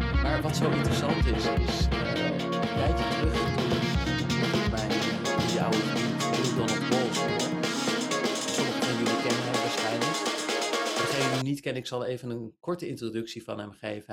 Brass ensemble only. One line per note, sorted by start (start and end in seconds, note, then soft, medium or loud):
1.44 1.56 A#3 medium
1.44 1.56 F4 medium
1.44 1.56 C#5 loud
2.39 3.32 A#3 loud
2.39 3.32 F4 medium
2.39 3.32 C#5 loud
3.35 3.46 A#3 medium
3.35 3.46 F4 medium
3.35 3.46 C#5 medium
5.25 5.37 A#3 medium
5.25 5.37 F4 medium
5.25 5.37 C#5 medium
6.21 6.32 A#3 medium
6.21 6.32 F4 medium
6.21 6.32 C#5 loud
7.16 7.27 A#3 medium
7.16 7.27 F4 medium
7.16 7.27 C#5 loud
8.11 8.23 A#3 medium
8.11 8.23 F4 medium
8.11 8.23 C#5 loud
9.06 9.18 A#3 medium
9.06 9.18 F4 medium
9.06 9.18 C#5 loud
9.54 9.65 A#3 medium
9.54 9.65 F4 medium
9.54 9.65 C#5 loud
10.02 10.13 A#3 medium
10.02 10.13 F4 medium
10.02 10.13 C#5 loud
10.49 10.61 A#3 medium
10.49 10.61 F4 medium
10.49 10.61 C#5 loud
10.73 10.85 A#3 medium
10.73 10.85 F4 medium
10.73 10.85 C#5 loud
10.97 11.08 A#3 loud
10.97 11.08 F4 medium
10.97 11.08 C#5 loud
11.21 11.32 A#3 loud
11.21 11.32 F4 medium
11.21 11.32 C#5 loud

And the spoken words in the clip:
maar wat zo interessant is, is uh, een tijdje terug, toen uh, ontmoette ik mijn uh, goede oude vriend Neil Donald Walsh weer. Sommigen van jullie kennen hem waarschijnlijk. Voor degene die hem niet kennen, ik zal even een korte introductie van hem geven.